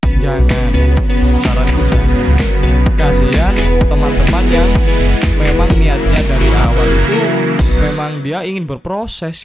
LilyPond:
<<
  \new Staff \with { instrumentName = "Synth keys" } { \time 4/4 \key e \lydian \tempo 4 = 127 <b cis' fis' b'>8. r16 <b cis' fis' b'>8 <b cis' fis' b'>8 r16 <b cis' fis' b'>8 r16 <b cis' fis' b'>8. r16 | <b cis' fis' b'>8. r16 <b cis' fis' ais'>8 <b cis' fis' b'>8 r16 <b cis' fis' b'>8 r16 <b cis' fis' b'>8 <b e' gis' b'>8~ | <b e' gis' b'>8. r16 <b e' gis' ais'>8 <b e' gis' b'>8 r16 <b e' gis' b'>8 r16 <b e' gis' b'>8. r16 | <cis' e' fis' ais'>8. r16 <cis' e' fis' ais'>8 <cis' e' fis' ais'>8 r16 <cis' e' fis' ais'>8 r16 <cis' e' fis' ais'>8. r16 |
<b dis' fis' b'>8 r2. r8 | }
  \new Staff \with { instrumentName = "Supersaw synth" } { \clef bass \time 4/4 \key e \lydian <cis fis b>1~ | <cis fis b>2.~ <cis fis b>8 <e gis b>8~ | <e gis b>1 | <cis e fis ais e'>1 |
<fis b dis'>8 r2. r8 | }
  \new Staff \with { instrumentName = "Sub bass" } { \clef bass \time 4/4 \key e \lydian b,,8 r16 b,,8 r16 cis,8. r16 b,,8 b,16 r16 b,,16 ais,,16 | b,,8. cis,8 r16 b,,8. r16 fis,,8 b,,8 e,,8~ | e,,8 r16 e,,8 r16 e,,8. r16 fis,,8 e,16 r16 e,,16 eis,,16 | fis,,8. fis,,8 r16 gis,,8. r16 fis,,8 r4 |
b,,8 r2. r8 | }
  \new DrumStaff \with { instrumentName = "Drums" } \drummode { \time 4/4 bd4 <hc bd sn>4 bd4 <hc bd sn>8 hc8 | bd4 <hc bd sn>4 bd4 <hc bd sn>8 hc8 | bd4 <hc bd sn>4 bd4 <hc bd sn>8 hc8 | bd4 <hc bd sn>4 bd4 r4 |
<cymc bd>4 r4 r4 r4 | }
>>